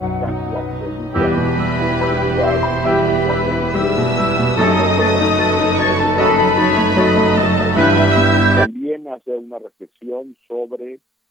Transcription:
0.00 1.12 B1 soft
0.00 0.15 F#2 soft
0.00 0.24 F#3 soft
0.00 1.17 F#3 soft
0.00 0.24 D#4 soft
0.00 0.27 D#4 soft
0.00 0.27 B4 soft
0.00 0.56 B4 soft
0.00 0.71 F#5 soft
0.25 0.34 B1 soft
0.25 0.34 B2 soft
0.25 0.69 F#3 soft
0.25 0.68 D#4 soft
0.25 0.74 D#4 soft
0.25 1.15 D#5 medium
0.56 1.03 B4 soft
0.70 0.78 B1 soft
0.70 0.79 B2 soft
0.70 1.14 F#3 soft
0.70 1.14 D#4 soft
0.85 1.15 D#4 soft
1.13 4.53 E1 medium
1.13 4.54 E2 medium
1.13 1.47 B2 medium
1.13 1.34 G3 medium
1.13 1.47 G3 medium
1.13 1.47 B3 medium
1.13 1.47 E4 medium
1.13 4.53 G4 medium
1.13 1.47 G4 medium
1.13 1.30 G4 medium
1.13 2.44 B4 medium
1.13 2.39 B5 medium
1.13 1.25 E6 medium
1.35 1.71 B2 soft
1.35 1.57 B3 medium
1.57 1.93 G3 soft
1.57 1.79 E4 medium
1.57 1.73 G4 soft
1.57 1.69 E6 medium
1.79 2.01 B3 medium
1.79 2.14 E4 medium
2.01 2.22 G3 medium
2.01 2.17 G4 medium
2.01 2.35 B4 medium
2.01 2.12 E6 medium
2.22 2.43 B3 medium
2.22 2.55 G4 medium
2.42 2.64 E4 medium
2.42 2.58 G4 soft
2.42 2.87 C5 medium
2.42 2.77 E5 medium
2.42 2.85 C6 medium
2.42 2.55 E6 medium
2.63 2.85 B3 medium
2.63 2.97 B5 medium
2.83 3.18 B2 medium
2.83 3.18 G3 medium
2.83 3.05 G3 medium
2.83 3.18 B3 medium
2.83 3.17 E4 medium
2.83 2.99 G4 medium
2.83 3.70 G4 medium
2.83 3.18 G4 medium
2.83 3.77 B4 medium
2.83 3.20 E5 medium
2.83 3.75 B5 medium
2.83 2.95 E6 medium
3.07 3.29 B3 medium
3.07 3.44 G4 medium
3.28 3.52 E4 medium
3.28 3.44 G4 medium
3.28 3.66 B4 medium
3.28 3.40 E6 medium
3.50 3.74 B3 medium
3.50 3.88 E4 medium
3.73 3.96 G3 medium
3.73 4.09 G3 medium
3.73 3.90 G4 medium
3.73 4.58 B4 medium
3.73 4.57 E5 medium
3.73 4.55 E6 medium
3.73 3.84 E6 medium
3.95 4.30 B2 medium
3.95 4.17 B3 medium
4.17 4.51 G3 medium
4.17 4.37 E4 medium
4.17 4.33 G4 medium
4.17 4.27 E6 medium
4.37 4.59 B2 medium
4.37 4.58 B3 medium
4.56 7.76 F#1 medium
4.56 4.86 F#2 medium
4.56 7.76 F#2 medium
4.56 7.73 F#2 medium
4.56 4.87 F#3 medium
4.56 4.86 A3 medium
4.56 4.77 A3 medium
4.56 4.86 D#4 medium
4.56 4.73 F#4 medium
4.56 4.87 A4 medium
4.56 7.73 A4 medium
4.56 4.98 D#5 medium
4.56 5.80 D#5 loud
4.56 5.79 D#6 loud
4.56 4.67 A6 medium
4.77 5.11 F#3 medium
4.77 4.98 D#4 medium
4.98 5.19 A3 medium
4.98 5.32 A3 medium
4.98 5.14 F#4 medium
4.98 6.19 B4 medium
4.98 5.08 A6 medium
5.19 5.39 D#4 medium
5.19 5.52 D#4 medium
5.37 5.58 A3 medium
5.37 5.54 F#4 medium
5.37 5.71 A4 medium
5.37 5.48 A6 medium
5.59 5.79 D#4 medium
5.59 5.91 D#4 medium
5.78 5.99 A3 medium
5.78 5.94 F#4 medium
5.78 5.98 C#5 medium
5.78 6.11 D#5 medium
5.78 5.98 C#6 loud
5.78 5.89 A6 medium
5.98 6.18 D#4 medium
5.98 6.18 A4 medium
5.98 6.31 A5 medium
5.98 6.19 A5 medium
6.18 6.47 F#2 medium
6.18 6.47 F#3 medium
6.18 6.36 A3 medium
6.18 6.47 A3 medium
6.18 6.47 D#4 medium
6.18 6.35 F#4 medium
6.18 6.47 A4 medium
6.18 6.58 A4 medium
6.18 7.39 B4 loud
6.18 6.50 D#5 medium
6.18 7.34 B5 loud
6.18 6.28 A6 medium
6.37 6.58 D#4 medium
6.37 6.70 A4 medium
6.57 6.78 A3 medium
6.57 6.89 D#4 medium
6.57 6.73 F#4 medium
6.57 6.96 C#5 medium
6.57 6.67 A6 medium
6.76 7.09 A3 medium
6.76 6.97 D#4 medium
6.96 7.29 F#3 medium
6.96 7.17 A3 medium
6.96 7.14 F#4 medium
6.96 7.77 D#5 medium
6.96 7.07 A6 medium
7.16 7.49 A3 medium
7.16 7.36 D#4 medium
7.36 7.69 F#3 medium
7.36 7.56 A3 medium
7.36 7.53 F#4 medium
7.36 7.76 A4 medium
7.36 7.76 A5 loud
7.36 7.46 A6 medium
7.56 7.77 A3 medium
7.56 7.76 D#4 medium
7.75 8.67 G1 medium
7.75 8.05 G2 medium
7.75 8.67 G2 medium
7.75 8.05 E3 medium
7.75 7.95 G3 medium
7.75 8.05 G3 medium
7.75 8.05 E4 medium
7.75 8.67 E4 medium
7.75 8.67 G4 medium
7.75 8.05 B4 medium
7.75 8.18 B4 loud
7.75 8.55 E5 loud
7.75 8.16 B5 loud
7.75 8.67 G6 medium
7.95 8.29 G3 medium
7.95 8.16 B3 medium
8.14 8.48 B3 medium
8.14 8.37 E4 medium
8.14 8.59 E5 medium
8.14 8.56 E6 medium
8.35 8.56 B3 medium
8.35 8.67 E4 medium
8.56 8.67 G3 medium
8.56 8.67 G4 medium
8.56 8.67 B4 medium
8.56 8.67 D5 medium
8.56 8.67 D6 loud

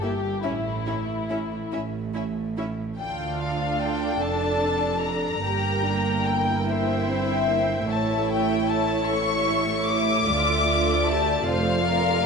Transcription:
0.00 0.30 G1 soft
0.00 0.30 G2 soft
0.00 0.10 A#3 soft
0.00 0.10 E4 soft
0.00 0.45 G4 medium
0.00 0.10 E5 soft
0.44 1.58 A1 soft
0.44 1.58 A2 soft
0.44 0.52 C#4 soft
0.44 0.52 E4 soft
0.44 1.71 E4 soft
0.44 0.52 E5 soft
0.87 0.95 C#4 soft
0.87 0.95 E4 soft
0.87 0.95 E5 soft
1.30 1.38 C#4 soft
1.30 1.38 E4 soft
1.30 1.38 E5 soft
1.72 2.84 A1 soft
1.72 2.84 A2 soft
1.72 1.80 C#4 soft
1.72 1.81 E4 soft
1.72 1.81 E5 soft
2.14 2.22 C#4 soft
2.14 2.22 E4 soft
2.14 2.24 E5 soft
2.57 2.66 C#4 soft
2.57 2.65 E4 soft
2.57 2.66 E5 soft
2.98 4.19 D2 soft
2.98 5.41 D4 soft
2.98 4.18 F4 soft
2.98 5.42 A4 soft
2.98 4.19 F5 soft
2.98 3.37 G5 soft
3.41 3.82 F5 soft
3.80 4.22 G5 medium
4.21 5.43 F1 soft
4.21 5.43 F2 soft
4.21 5.45 A4 soft
4.21 5.46 D5 soft
4.21 5.03 A5 medium
5.03 6.28 A#5 medium
5.44 7.87 G1 soft
5.44 7.88 G2 soft
5.44 6.66 A#3 soft
5.44 5.86 G4 soft
5.44 6.66 A#4 soft
5.44 6.67 G5 soft
5.86 6.27 D4 soft
6.27 7.89 E4 soft
6.27 6.68 G5 medium
6.68 7.09 A#3 soft
6.68 7.91 C5 soft
6.68 7.91 E5 medium
6.68 7.88 G5 soft
7.09 7.50 C4 soft
7.50 7.91 A#3 soft
7.90 10.25 A1 soft
7.90 10.25 A2 medium
7.90 10.24 A3 soft
7.90 10.24 E4 soft
7.90 10.24 C#5 soft
7.90 9.08 E5 soft
7.90 8.31 A5 medium
8.31 8.70 G5 medium
8.69 9.10 A5 medium
9.09 11.44 E5 soft
9.09 9.88 C#6 medium
9.88 11.08 D6 medium
10.28 11.48 D2 medium
10.28 11.49 D2 medium
10.28 11.46 A3 medium
10.28 10.67 F4 medium
10.28 11.46 D5 soft
10.68 11.07 F4 medium
11.08 11.48 G4 medium
11.08 11.48 A5 medium
11.47 12.26 F1 medium
11.47 12.26 F2 medium
11.47 12.26 A3 medium
11.47 12.26 F4 medium
11.47 11.88 C5 medium
11.47 12.26 D5 soft
11.47 12.26 F5 medium
11.87 12.26 A#4 medium

